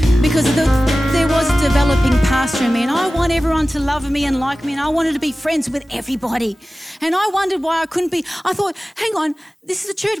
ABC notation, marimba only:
X:1
M:5/4
L:1/8
Q:1/4=144
K:Bbm
V:1 name="Marimba"
F2 C C D E2 D F E | F2 C C E F2 E F E | F2 C C D E2 D F E | F2 C C D E2 D F E |]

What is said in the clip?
because the, there was a developing pastor in me and I want everyone to love me and like me and I wanted to be friends with everybody. And I wondered why I couldn't be. I thought, hang on, this is a church.